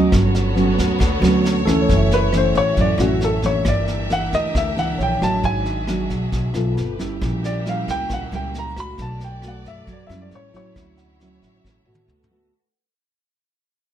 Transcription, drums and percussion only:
0.12 kick medium
0.12 cross-stick medium
0.12 snare soft
0.35 snare soft
0.57 snare soft
0.79 kick soft
0.79 snare soft
1.00 kick medium
1.00 cross-stick medium
1.00 snare soft
1.23 snare soft
1.45 snare soft
1.67 kick soft
1.67 cross-stick medium
1.67 snare soft
1.89 kick medium
1.89 snare soft
2.11 snare soft
2.33 cross-stick medium
2.33 snare soft
2.55 kick soft
2.55 snare soft
2.77 kick medium
2.77 snare soft
2.99 cross-stick medium
2.99 snare soft
3.21 snare soft
3.42 kick soft
3.42 snare soft
3.65 kick medium
3.65 cross-stick medium
3.65 snare soft
3.88 snare soft
4.10 snare soft
4.33 kick soft
4.33 snare soft
4.55 kick medium
4.55 cross-stick medium
4.55 snare soft
4.77 snare soft
5.00 snare soft
5.22 kick soft
5.22 cross-stick medium
5.22 snare soft
5.43 kick medium
5.43 snare soft
5.66 snare soft
5.87 cross-stick medium
5.87 snare soft
6.10 kick soft
6.10 snare soft
6.32 kick medium
6.32 snare soft
6.54 cross-stick soft
6.54 snare soft
6.77 snare soft
6.99 kick soft
6.99 snare soft
7.22 kick medium
7.22 cross-stick medium
7.22 snare soft
7.44 snare soft
7.66 snare soft
7.88 kick soft
7.88 snare soft
8.10 kick medium
8.10 cross-stick medium
8.10 snare soft
8.32 snare soft
8.54 snare soft
8.76 kick soft
8.76 cross-stick medium
8.76 snare soft
8.98 kick medium
8.98 snare soft
9.20 snare soft
9.42 cross-stick medium
9.42 snare soft
9.65 kick soft
9.65 snare soft
9.87 kick medium
9.87 snare soft
10.10 cross-stick medium
10.10 snare soft
10.31 snare soft
10.54 kick soft
10.54 snare soft
10.76 kick medium
10.76 cross-stick medium
10.76 snare soft
10.98 snare soft
11.20 snare soft
11.42 kick soft
11.42 snare soft
11.65 kick medium
11.65 snare soft
11.95 high tom soft
12.09 mid tom soft
12.24 mid tom medium

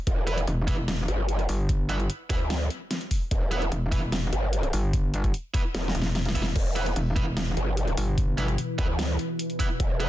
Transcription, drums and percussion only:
0.07 kick loud
0.07 closed hi-hat medium
0.27 closed hi-hat medium
0.38 closed hi-hat soft
0.47 closed hi-hat medium
0.68 kick loud
0.68 open hi-hat medium
0.88 snare loud
0.88 closed hi-hat medium
1.08 closed hi-hat medium
1.29 closed hi-hat medium
1.39 closed hi-hat soft
1.49 open hi-hat medium
1.69 kick loud
1.69 closed hi-hat medium
1.89 closed hi-hat medium
2.00 closed hi-hat soft
2.10 closed hi-hat medium
2.30 kick loud
2.30 open hi-hat medium
2.50 snare loud
2.50 closed hi-hat medium
2.70 closed hi-hat medium
2.91 snare medium
2.91 closed hi-hat medium
3.01 closed hi-hat soft
3.11 kick medium
3.11 open hi-hat medium
3.31 kick loud
3.31 closed hi-hat medium
3.52 closed hi-hat medium
3.62 closed hi-hat soft
3.72 closed hi-hat medium
3.92 kick loud
3.92 open hi-hat medium
4.12 snare loud
4.12 closed hi-hat medium
4.33 closed hi-hat medium
4.53 closed hi-hat medium
4.63 closed hi-hat soft
4.73 open hi-hat medium
4.93 kick loud
4.93 closed hi-hat medium
5.14 closed hi-hat medium
5.24 kick medium
5.24 closed hi-hat soft
5.34 closed hi-hat medium
5.54 kick loud
5.54 open hi-hat medium
5.75 snare medium
5.75 closed hi-hat medium
5.88 snare medium
5.95 closed hi-hat medium
6.02 snare medium
6.15 snare medium
6.15 closed hi-hat medium
6.25 snare loud
6.25 closed hi-hat soft
6.35 kick medium
6.35 open hi-hat medium
6.42 snare loud
6.56 kick loud
6.56 closed hi-hat medium
6.56 crash loud
6.76 closed hi-hat medium
6.86 closed hi-hat soft
6.96 closed hi-hat medium
7.16 kick loud
7.16 closed hi-hat medium
7.37 snare loud
7.37 closed hi-hat medium
7.57 closed hi-hat medium
7.77 closed hi-hat medium
7.88 closed hi-hat soft
7.97 open hi-hat medium
8.18 kick loud
8.18 closed hi-hat medium
8.38 closed hi-hat medium
8.48 closed hi-hat soft
8.58 closed hi-hat medium
8.79 kick loud
8.79 closed hi-hat medium
8.99 snare loud
8.99 closed hi-hat medium
9.19 closed hi-hat medium
9.39 closed hi-hat medium
9.50 closed hi-hat soft
9.60 kick medium
9.60 open hi-hat medium
9.80 kick loud
9.80 closed hi-hat medium
10.00 closed hi-hat medium

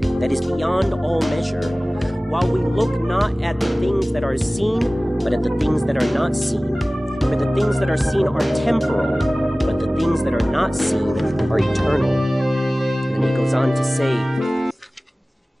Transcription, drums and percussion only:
0.03 kick medium
0.03 closed hi-hat medium
0.42 closed hi-hat soft
0.82 kick medium
0.82 closed hi-hat soft
1.22 snare medium
1.22 clap medium
1.22 closed hi-hat medium
1.62 closed hi-hat soft
2.01 kick medium
2.01 closed hi-hat soft
2.41 kick loud
2.41 closed hi-hat medium
2.81 closed hi-hat soft
3.21 kick medium
3.21 closed hi-hat soft
3.61 snare medium
3.61 clap medium
3.61 closed hi-hat medium
4.02 closed hi-hat soft
4.41 kick medium
4.41 closed hi-hat soft
4.81 kick medium
4.81 closed hi-hat medium
5.20 closed hi-hat soft
5.61 kick medium
5.61 closed hi-hat soft
6.01 snare loud
6.01 clap medium
6.01 closed hi-hat medium
6.42 closed hi-hat soft
6.81 kick medium
6.81 closed hi-hat soft
7.21 kick loud
7.21 closed hi-hat medium
7.60 closed hi-hat soft
8.01 kick medium
8.01 closed hi-hat soft
8.40 snare medium
8.40 clap medium
8.40 closed hi-hat medium
8.81 closed hi-hat soft
9.21 kick medium
9.21 closed hi-hat soft
9.60 kick medium
9.60 closed hi-hat medium
10.00 closed hi-hat soft
10.40 kick medium
10.40 closed hi-hat medium
10.80 snare medium
10.80 clap medium
11.20 high tom medium
11.39 mid tom medium
11.59 mid tom medium
11.79 floor tom medium

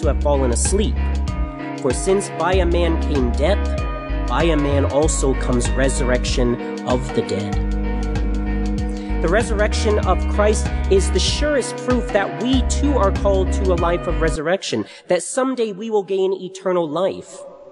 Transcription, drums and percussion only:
0.03 kick loud
0.03 closed hi-hat medium
0.21 closed hi-hat soft
0.52 closed hi-hat soft
0.65 kick loud
0.65 cross-stick medium
0.65 closed hi-hat soft
0.84 closed hi-hat soft
1.15 closed hi-hat soft
1.28 kick loud
1.28 closed hi-hat soft
1.78 closed hi-hat soft
1.90 kick loud
1.90 cross-stick medium
1.90 closed hi-hat soft
2.09 closed hi-hat soft
2.09 low woodblock medium
2.40 closed hi-hat soft
2.53 kick loud
2.53 closed hi-hat soft
2.53 low woodblock medium
2.72 closed hi-hat soft
3.03 closed hi-hat soft
3.15 kick loud
3.15 cross-stick medium
3.15 closed hi-hat soft
3.34 closed hi-hat soft
3.65 closed hi-hat soft
3.78 kick loud
3.78 closed hi-hat soft
4.28 closed hi-hat soft
4.40 kick loud
4.40 cross-stick medium
4.40 closed hi-hat soft
4.59 closed hi-hat soft
4.90 closed hi-hat soft
5.02 kick loud
5.02 closed hi-hat medium
5.21 closed hi-hat soft
5.53 closed hi-hat soft
5.65 kick loud
5.65 cross-stick medium
5.65 closed hi-hat medium
5.84 closed hi-hat soft
6.15 closed hi-hat soft
6.28 kick loud
6.28 closed hi-hat medium
6.78 closed hi-hat soft
6.90 kick loud
6.90 cross-stick medium
6.90 closed hi-hat medium
7.09 closed hi-hat soft
7.09 low woodblock medium
7.40 closed hi-hat soft
7.53 kick loud
7.53 closed hi-hat medium
7.53 low woodblock medium
7.71 closed hi-hat soft
8.03 closed hi-hat soft
8.15 kick loud
8.15 cross-stick medium
8.15 closed hi-hat medium
8.34 closed hi-hat soft
8.66 closed hi-hat soft
8.78 kick loud
8.78 closed hi-hat medium
8.97 closed hi-hat soft
9.28 closed hi-hat soft
9.40 kick loud
9.40 cross-stick medium
9.40 closed hi-hat medium
9.59 closed hi-hat soft
9.90 closed hi-hat soft
10.03 kick loud
10.03 closed hi-hat medium
10.22 closed hi-hat soft
10.53 closed hi-hat soft
10.65 kick loud
10.65 cross-stick medium
10.65 closed hi-hat medium
10.84 closed hi-hat soft
11.16 closed hi-hat soft
11.28 kick loud
11.28 closed hi-hat medium
11.78 closed hi-hat soft
11.90 kick loud
11.90 cross-stick medium
11.90 closed hi-hat medium
12.09 closed hi-hat soft
12.09 low woodblock medium
12.41 closed hi-hat soft
12.53 kick loud
12.53 closed hi-hat medium
12.53 low woodblock medium
12.72 closed hi-hat soft
13.03 closed hi-hat soft
13.15 kick loud
13.15 cross-stick medium
13.15 closed hi-hat medium
13.34 closed hi-hat soft
13.65 closed hi-hat soft
13.78 kick loud
13.78 closed hi-hat medium
14.28 closed hi-hat soft

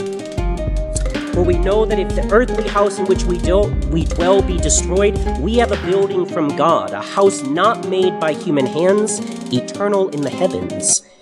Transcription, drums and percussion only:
0.06 closed hi-hat medium
0.13 closed hi-hat medium
0.19 closed hi-hat medium
0.25 closed hi-hat medium
0.32 closed hi-hat medium
0.38 kick loud
0.38 closed hi-hat medium
0.57 closed hi-hat medium
0.67 kick loud
0.77 closed hi-hat medium
0.95 kick loud
0.95 closed hi-hat medium
1.00 closed hi-hat medium
1.06 cross-stick loud
1.06 closed hi-hat medium
1.10 closed hi-hat medium
1.15 snare loud
1.15 clap loud
1.15 closed hi-hat soft
1.21 closed hi-hat medium
1.27 closed hi-hat medium
1.33 kick medium
1.33 closed hi-hat medium
1.53 kick loud
1.53 closed hi-hat medium
1.63 closed hi-hat soft
1.71 closed hi-hat medium
1.91 closed hi-hat medium
2.10 kick medium
2.10 closed hi-hat medium
2.10 open hi-hat medium
2.16 closed hi-hat medium
2.23 closed hi-hat medium
2.29 closed hi-hat medium
2.48 closed hi-hat medium
2.55 cross-stick loud
2.55 closed hi-hat medium
2.61 closed hi-hat medium
2.67 snare loud
2.67 clap loud
2.67 closed hi-hat soft
2.77 closed hi-hat medium
2.87 closed hi-hat medium
2.97 closed hi-hat medium
3.06 closed hi-hat medium
3.11 closed hi-hat medium
3.16 kick medium
3.16 closed hi-hat medium
3.20 closed hi-hat medium
3.25 closed hi-hat medium
3.30 closed hi-hat medium
3.35 closed hi-hat medium
3.39 closed hi-hat medium
3.44 kick loud
3.44 closed hi-hat medium
3.63 closed hi-hat medium
3.73 kick loud
3.82 closed hi-hat medium
4.01 kick loud
4.01 closed hi-hat medium
4.06 closed hi-hat medium
4.11 cross-stick loud
4.11 closed hi-hat medium
4.16 closed hi-hat medium
4.20 snare loud
4.20 clap loud
4.20 closed hi-hat soft
4.27 closed hi-hat medium
4.33 closed hi-hat medium
4.39 kick medium
4.39 closed hi-hat medium
4.58 kick loud
4.58 closed hi-hat medium
4.69 closed hi-hat soft
4.77 closed hi-hat medium
4.97 closed hi-hat medium
5.16 kick loud
5.16 closed hi-hat medium
5.16 open hi-hat medium
5.22 closed hi-hat medium
5.29 closed hi-hat medium
5.35 closed hi-hat medium
5.54 closed hi-hat medium
5.59 closed hi-hat medium
5.64 cross-stick loud
5.64 closed hi-hat medium
5.69 closed hi-hat medium
5.73 cross-stick medium
5.73 snare loud
5.73 clap medium
5.73 closed hi-hat medium
5.92 closed hi-hat medium
6.02 closed hi-hat medium
6.50 closed hi-hat medium
6.69 closed hi-hat medium
6.88 closed hi-hat medium
7.07 closed hi-hat medium
7.12 closed hi-hat medium
7.17 closed hi-hat medium
7.21 closed hi-hat medium
7.26 closed hi-hat soft
7.32 closed hi-hat medium
7.39 closed hi-hat medium
7.45 closed hi-hat medium
7.64 closed hi-hat medium
7.74 closed hi-hat soft
7.83 closed hi-hat medium
8.02 closed hi-hat medium
8.21 closed hi-hat medium
8.28 closed hi-hat medium
8.34 closed hi-hat medium
8.41 closed hi-hat medium
8.60 closed hi-hat medium
8.66 closed hi-hat medium
8.72 closed hi-hat soft
8.79 closed hi-hat soft
8.89 closed hi-hat medium
8.98 closed hi-hat medium
9.08 closed hi-hat medium
9.17 closed hi-hat medium
9.22 closed hi-hat medium
9.27 closed hi-hat medium
9.32 closed hi-hat medium
9.36 closed hi-hat medium
9.41 closed hi-hat medium
9.46 closed hi-hat medium
9.51 closed hi-hat medium
9.55 closed hi-hat medium
9.75 closed hi-hat medium
9.94 closed hi-hat medium
10.13 closed hi-hat soft
10.18 closed hi-hat medium
10.23 closed hi-hat medium
10.27 closed hi-hat medium
10.32 closed hi-hat soft
10.38 closed hi-hat medium
10.44 closed hi-hat medium
10.50 closed hi-hat medium
10.70 closed hi-hat medium
10.80 closed hi-hat soft
10.89 closed hi-hat medium

